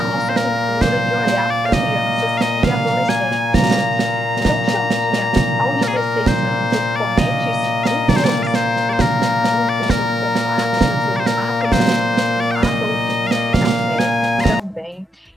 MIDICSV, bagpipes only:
0, 0, Header, 1, 2, 480
1, 0, Start_track
1, 0, Tempo, 909091
1, 430, Time_signature, 3, 2, 24, 8
1, 7707, End_track
2, 0, Start_track
2, 0, Title_t, "Bagpipes"
2, 0, Program_c, 0, 109
2, 0, Note_on_c, 0, 46, 89
2, 0, Note_on_c, 0, 58, 89
2, 0, Note_on_c, 0, 70, 87
2, 154, Note_off_c, 0, 70, 0
2, 154, Note_on_c, 0, 72, 71
2, 194, Note_off_c, 0, 72, 0
2, 194, Note_on_c, 0, 70, 83
2, 430, Note_off_c, 0, 70, 0
2, 430, Note_on_c, 0, 72, 86
2, 793, Note_off_c, 0, 72, 0
2, 793, Note_on_c, 0, 74, 93
2, 874, Note_off_c, 0, 74, 0
2, 874, Note_on_c, 0, 77, 73
2, 914, Note_off_c, 0, 77, 0
2, 914, Note_on_c, 0, 75, 98
2, 1253, Note_off_c, 0, 75, 0
2, 1253, Note_on_c, 0, 77, 91
2, 1274, Note_off_c, 0, 77, 0
2, 1274, Note_on_c, 0, 75, 91
2, 1394, Note_off_c, 0, 75, 0
2, 1394, Note_on_c, 0, 77, 91
2, 1632, Note_off_c, 0, 77, 0
2, 1632, Note_on_c, 0, 80, 96
2, 1870, Note_off_c, 0, 80, 0
2, 1870, Note_on_c, 0, 82, 88
2, 3080, Note_off_c, 0, 82, 0
2, 3080, Note_on_c, 0, 70, 80
2, 3104, Note_off_c, 0, 70, 0
2, 3104, Note_on_c, 0, 68, 68
2, 3150, Note_off_c, 0, 68, 0
2, 3150, Note_on_c, 0, 70, 72
2, 3315, Note_off_c, 0, 70, 0
2, 3315, Note_on_c, 0, 72, 75
2, 3673, Note_off_c, 0, 72, 0
2, 3673, Note_on_c, 0, 74, 83
2, 3794, Note_off_c, 0, 74, 0
2, 3794, Note_on_c, 0, 75, 84
2, 4136, Note_off_c, 0, 75, 0
2, 4136, Note_on_c, 0, 77, 82
2, 4154, Note_off_c, 0, 77, 0
2, 4154, Note_on_c, 0, 75, 82
2, 4271, Note_off_c, 0, 75, 0
2, 4271, Note_on_c, 0, 74, 81
2, 4309, Note_off_c, 0, 74, 0
2, 4309, Note_on_c, 0, 72, 71
2, 4351, Note_off_c, 0, 72, 0
2, 4351, Note_on_c, 0, 74, 80
2, 4449, Note_off_c, 0, 74, 0
2, 4449, Note_on_c, 0, 77, 64
2, 4471, Note_off_c, 0, 77, 0
2, 4471, Note_on_c, 0, 74, 64
2, 4515, Note_off_c, 0, 74, 0
2, 4515, Note_on_c, 0, 72, 89
2, 4695, Note_off_c, 0, 72, 0
2, 4695, Note_on_c, 0, 74, 69
2, 4714, Note_off_c, 0, 74, 0
2, 4714, Note_on_c, 0, 72, 69
2, 4759, Note_off_c, 0, 72, 0
2, 4759, Note_on_c, 0, 70, 83
2, 5117, Note_off_c, 0, 70, 0
2, 5117, Note_on_c, 0, 74, 91
2, 5229, Note_off_c, 0, 74, 0
2, 5229, Note_on_c, 0, 70, 88
2, 5894, Note_off_c, 0, 70, 0
2, 5894, Note_on_c, 0, 74, 72
2, 5911, Note_on_c, 0, 72, 72
2, 5912, Note_off_c, 0, 74, 0
2, 5949, Note_off_c, 0, 72, 0
2, 5949, Note_on_c, 0, 70, 89
2, 6131, Note_off_c, 0, 70, 0
2, 6131, Note_on_c, 0, 77, 65
2, 6150, Note_off_c, 0, 77, 0
2, 6150, Note_on_c, 0, 74, 65
2, 6190, Note_off_c, 0, 74, 0
2, 6190, Note_on_c, 0, 72, 91
2, 6548, Note_off_c, 0, 72, 0
2, 6548, Note_on_c, 0, 74, 95
2, 6606, Note_off_c, 0, 74, 0
2, 6606, Note_on_c, 0, 79, 81
2, 6629, Note_off_c, 0, 79, 0
2, 6629, Note_on_c, 0, 77, 81
2, 6668, Note_off_c, 0, 77, 0
2, 6668, Note_on_c, 0, 75, 101
2, 7006, Note_off_c, 0, 75, 0
2, 7006, Note_on_c, 0, 77, 96
2, 7029, Note_off_c, 0, 77, 0
2, 7029, Note_on_c, 0, 75, 96
2, 7145, Note_off_c, 0, 75, 0
2, 7145, Note_on_c, 0, 77, 87
2, 7386, Note_off_c, 0, 77, 0
2, 7386, Note_on_c, 0, 80, 103
2, 7607, Note_off_c, 0, 80, 0
2, 7607, Note_on_c, 0, 84, 96
2, 7624, Note_off_c, 0, 84, 0
2, 7624, Note_on_c, 0, 82, 96
2, 7707, Note_off_c, 0, 46, 0
2, 7707, Note_off_c, 0, 58, 0
2, 7707, Note_off_c, 0, 82, 0
2, 7707, End_track
0, 0, End_of_file